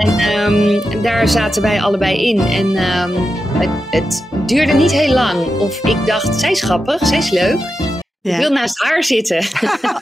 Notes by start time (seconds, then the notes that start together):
0.03 G#1 F5
0.08 A1 A2 D3 F3 A3 F4
0.25 D5
0.46 A1 A2 D3 F3 A3 F4
0.84 A1 A2 C#3 G3 A3 E4 C#5
1.05 C2
1.10 B1 C2
1.19 C#2 D3 F3 A3 D5
1.23 D2 E4
1.62 A1 A2 D3 F3 A3 E4
2.00 D2 D3 F3 A3 E4
2.38 A#1 A#2 D3 F3 A#3 D4 F4 F5
2.58 D5
2.77 F1 F2 D3 F3 A#3 D4 F4 E5
2.96 D5
3.16 A#1 A#2 D3 F3 A#3 D4 F4 A#4
3.36 C2 A4
3.41 B1
3.45 C2 C#2
3.55 D2 D3 F3 A3 D4 F4
3.93 A1 A2 D3 F3 A3 D4 F4
4.32 D2 D3 F3 A3 D4 F4
4.51 F1
4.55 E2
4.61 F2
4.66 F#2 A3 D4 G4 D5
4.70 G1 G2 D3 G3 A3 G4
4.88 E5
5.06 D2 D3 G3 A3 D4 G4 D5
5.26 A#4
5.45 G1 G2 D3 G3 A3 D4 G4 C5
5.84 A1 A2 D3 F3 A3 D4 F4 D5
6.24 A1 A2 D3 F3 A3 D4 F4
6.62 A1 A2 C#3 G3 A3 C#4 E4 G4
7.01 D2 D3 F3 A3 D4 F4 A5
7.20 F5
7.41 A1 A2 D3 F3 A3 D4 F4 G5
7.60 F5
7.79 D2 D3 F3 A3 D4 F4 E5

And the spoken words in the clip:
En ehm, daar zaten wij allebei in. En ehm, het, het duurde niet heel lang. Of ik dacht, zij is grappig, zij is leuk. Ik wil naast haar zitten.